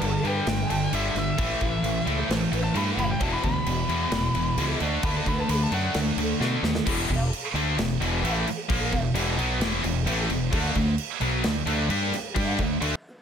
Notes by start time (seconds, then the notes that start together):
Already playing: G2 D3 G3 A5
0.01 G1 G2 D3, crash
0.24 G2 D3 G3 G5, crash
0.47 G1 G2 D3 G3, snare, crash
0.70 G1 G2 D3, crash
0.92 G1 G2 D3 G3 E5, crash
1.15 G1 G2 D3 E5, snare, crash
1.38 A1 A2 E3 A3, kick, crash
1.61 A1 A2 E3, kick, crash
1.83 A1 A2 E3, crash
2.06 C#2 A2 E3 A3, crash
2.29 A1 A2 E3 A3, snare, crash
2.52 A1 A2 E3, crash
2.64 A5
2.74 G2 A2 E3 A3 B5, crash
2.97 F#1 A2 E3 B5, crash
3.10 G5
3.20 E1 E2 B2 E3 A5, kick, crash
3.33 B5
3.43 D2 E2 B2 B5, kick, crash
3.66 E1 E2 B2, crash
3.88 E2 B2 E3, crash
4.11 E1 E2 B2 E3, snare, crash
4.34 E1 E2 B2, crash
4.57 C#2 E2 B2 E3, crash
4.80 D2 D3 A3 D4, crash
5.03 D2 D3 A3 D4 B5, kick, crash
5.16 A5
5.26 D2 D3 A3 B5, kick, crash
5.40 A5
5.49 D2 D3 A3 B5, crash
5.63 A5
5.71 F#2 D3 A3 D4 F#5, crash
5.94 D2 D3 A3, snare, crash
6.16 D2 D3 A3, crash
6.40 B2 D3 A3 D4, snare
6.62 D#2 D3 A3, snare
6.75 snare
6.86 E1 E2 B2 E3, kick, crash
7.09 E1 E2 B2, kick, crash
7.33 crash
7.54 D2 D3 A3 D4, crash
7.77 E1 E2 B2, snare, crash
8.00 E1 E2 B2 E3, crash
8.23 A1 A2 E3 A3, crash
8.45 muted fingered electric bass stroke, muted distorted electric guitar stroke, crash
8.69 A#1 A#2 F3 A#3, kick, crash
8.92 E1 E2 B2, kick, crash
9.14 E1 E2 B2 E3, crash
9.38 B1 B2 F#3 B3, crash
9.60 E1 E2 B2 E3, snare, crash
9.83 E1 E2 B2, crash
10.06 A1 A2 E3 A3, crash
10.29 E1 E2 B2, crash
10.52 D2 D3 A3 D4, kick, crash
10.75 D2 D3 A3, kick, crash
10.98 crash
11.21 B1 B2 F#3 B3, crash
11.44 D2 D3 A3, snare, crash
11.66 D2 D3 A3 D4, crash
11.89 G2 G3 D4 G4, crash
12.11 muted fingered electric bass stroke, muted distorted electric guitar stroke, snare, crash
12.35 G2 G3 D4 G4, kick, crash
12.58 D2 D3 A3, kick, crash
12.81 D2 D3 A3 D4, crash